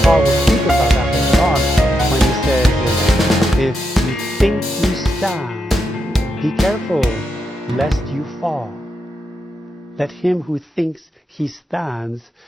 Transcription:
<<
  \new Staff \with { instrumentName = "Upright piano" } { \time 4/4 \key bes \minor \tempo 4 = 137 des''4. f''4. f''4 | ees''8 ges''8 aes''2 r4 | r1 | r1 |
r1 | r1 | }
  \new Staff \with { instrumentName = "String machine" } { \time 4/4 \key bes \minor << { <f' des''>1 | <ees' c''>2 <f' ees''>2 | r1 | r1 |
r1 | r1 | } \\ { aes1 | aes1 | r1 | r1 |
r1 | r1 | } >> }
  \new Staff \with { instrumentName = "Clean electric guitar" } { \clef bass \time 4/4 \key bes \minor <aes f'>8 des'8 aes8 f'8 aes8 des'8 f'8 des'8 | <ees c'>8 aes8 ees8 c'8 ees8 aes8 c'8 aes8 | f8 f8 aes16 bes16 f8 des'8 bes8 f8 f8 | f8 f8 a8 f8 c'8 a8 f8 c'8 |
<f bes d'>1~ | <f bes d'>1 | }
  \new Staff \with { instrumentName = "Twelve-string acoustic guitar" } { \clef bass \time 4/4 \key bes \minor <des f aes des'>8. <f aes des'>8 <f aes des'>8. <des f aes des'>8. <des f aes des'>8 <des f aes des'>8. | <c ees aes c'>8. <ees aes c'>8 <ees aes c'>8. <f, c ees aes c'>8. <f, c ees aes c'>8 <f, c ees aes c'>8. | r1 | r1 |
r1 | r1 | }
  \new Staff \with { instrumentName = "Picked electric bass" } { \clef bass \time 4/4 \key bes \minor des,8 des,8. r16 des,8 des,8 des,8 des,8 des,8 | c,8 c,8. r16 c,8 f,,8 f,,8 f,,8 f,,8 | r1 | r1 |
r1 | r1 | }
  \new DrumStaff \with { instrumentName = "Drums" } \drummode { \time 4/4 <bd cymr>8 hho8 <bd cymr sn>8 hho8 <hhp bd cymr>8 hho8 <bd cymr sn>8 hho8 | <hhp bd cymr>8 hho8 <hhp bd cymr sn>8 hho8 <hhp bd cymr>8 hho8 <bd sn>16 sn16 sn16 sn16 | <hh bd>8 hho8 <hh bd sn>8 hho8 <hh bd>8 hho8 <hh bd sn>8 <hho bd>8 | hh4 <hh bd sn>4 <hh bd>4 <hh bd sn>4 |
<bd cymr>4 r8 toml16 tomfh16 bd4 r4 | r4 r4 r4 r4 | }
>>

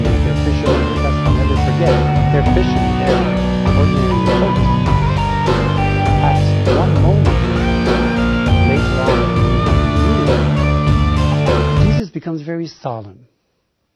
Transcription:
<<
  \new Staff \with { instrumentName = "Lead electric guitar" } { \time 4/4 \key d \phrygian \tempo 4 = 100 r4 c''8 d''8 c''8 fis'4.~ | fis'4. r8 d''16 d''8 b'4~ b'16~ | b'16 c''16 bes'8 c''8 g'4 r4. | r8 g''4 f''16 f''16 g''8 f''8 d''4~ |
d''4 r8 d''4 c''16 d'16 c''8 d'8 | }
  \new Staff \with { instrumentName = "Clean electric guitar" } { \time 4/4 \key d \phrygian d8 d8 a8 d'8 fis'8 d'8 a8 d'8 | b,8 fis8 b8 d'8 fis'8 d'8 b8 d'8 | g,8 g8 bes8 d'8 g'8 d'8 bes8 d'8 | bes,8 f8 bes8 d'8 f'8 d'8 bes8 d'8 |
d8 d8 a8 d'8 fis'8 d'8 a8 d'8 | }
  \new Staff \with { instrumentName = "Distorted electric guitar" } { \clef bass \time 4/4 \key d \phrygian <d a d'>1 | <b, fis b>1 | <g, d g>1 | <bes, f bes>1 |
<d a d'>1 | }
  \new Staff \with { instrumentName = "Distorted electric guitar" } { \clef bass \time 4/4 \key d \phrygian r1 | r1 | <g, d g>1 | <bes, f bes>1 |
<d a d'>1 | }
  \new Staff \with { instrumentName = "Sub bass" } { \clef bass \time 4/4 \key d \phrygian d,8 d,8 d,8 d,8 d,4 d,8 bes,,8 | b,,8 b,,8 b,,8 b,,8 fis,8 b,,8 b,,8 b,,8 | g,,8 g,,8 g,,8 g,,8 g,,4 g,,8 g,,8 | bes,,8 bes,,8 bes,,8 bes,,8 f,8 bes,,8 bes,,8 bes,,8 |
d,8 d,8 d,8 d,8 d,4 d,8 c,8 | }
  \new DrumStaff \with { instrumentName = "Drums" } \drummode { \time 4/4 <hho bd>8 hho8 <hho sn>8 hho8 <hho bd>8 hho8 <hho sn>8 <hho bd>8 | <hho bd>8 hho8 <hho sn>8 hho8 <hho bd>8 hho8 <hho sn>8 <hho bd>8 | <hho bd>8 hho8 <hho sn>8 hho8 <hho bd>8 hho8 <hho sn>8 <hho bd>8 | <hho bd>16 sn16 hho8 <hho sn>8 hho8 <hho bd>8 hho8 <hho sn>8 <hho bd>8 |
<hho bd>8 hho8 <hho sn>8 hho8 <hho bd>8 hho8 <hho sn>8 <hho bd>8 | }
>>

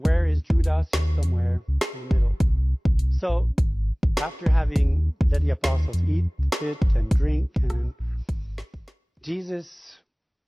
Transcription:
<<
  \new Staff \with { instrumentName = "Sub bass" } { \clef bass \time 4/4 \key bes \dorian \tempo 4 = 102 ees,8. ees,8. ees,8 f,8. des,16 r8 g,,8 | c,8. c,8. bes,,8 aes,,8. aes,,16 r8 bes,,8 | ees,8. ees,8. ees,8 f,8. des,16 r8 g,,8 | c,8. c,8. bes,,8 aes,,8. aes,,16 r8 ees,8 | }
  \new DrumStaff \with { instrumentName = "Drums" } \drummode { \time 4/4 <hh bd>8. bd16 hh8 sn8 hh4 <hh ss sn>8 bd8 | <hh bd>8. bd16 hh4 <hh bd>8. bd16 <hh ss sn>8 bd8 | <hh bd>8. bd16 hh8 sn8 hh4 <hh ss sn>8 bd8 | <hh bd>8. bd16 <hh ss>4 <hh bd>8 sn16 bd16 <hh sn>8 bd8 | }
>>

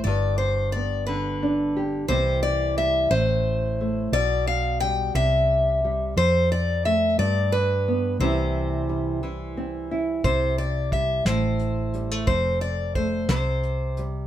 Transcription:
<<
  \new Staff \with { instrumentName = "Steel-string acoustic guitar" } { \time 6/8 \key c \major \tempo 4. = 59 d''8 c''8 d''8 b'4 r8 | c''8 d''8 e''8 c''4. | d''8 f''8 g''8 e''4. | c''8 d''8 e''8 d''8 b'4 |
c''2~ c''8 r8 | c''8 d''8 e''8 c''4. | c''8 d''8 c''8 c''4 r8 | }
  \new Staff \with { instrumentName = "Nylon-string guitar" } { \clef bass \time 6/8 \key c \major << { r4 b4 d'8 g'8 | <e g c'>4 g8 r4 a8 | r4 g4. g8 | r4 a8 r4 b8 |
<e g c' e'>4 g4 c'8 e'8~ | e'4 g8 r4 g16 a16 | r4 a8 r4 g8 | } \\ { g,4. d4. | c4. a,4. | b,4. c4. | f,4. g,4. |
c4. e4. | c4. a,4. | f,4. c4. | } >> }
  \new Staff \with { instrumentName = "Fingered electric bass" } { \clef bass \time 6/8 \key c \major g,,2. | c,4. a,,4. | b,,4. c,4. | f,4. g,4. |
c,2. | c,4. a,,4. | f,,4. c,4. | }
  \new DrumStaff \with { instrumentName = "Drums" } \drummode { \time 6/8 r4. r4. | r4. r4. | r4. r4. | r4. r4. |
r4. r4. | <hh bd>8 hh8 <hh bd>8 <hh sn>8 hh8 hh8 | <hh bd>8 hh8 <hh bd>8 <hh sn>8 hh8 hh8 | }
>>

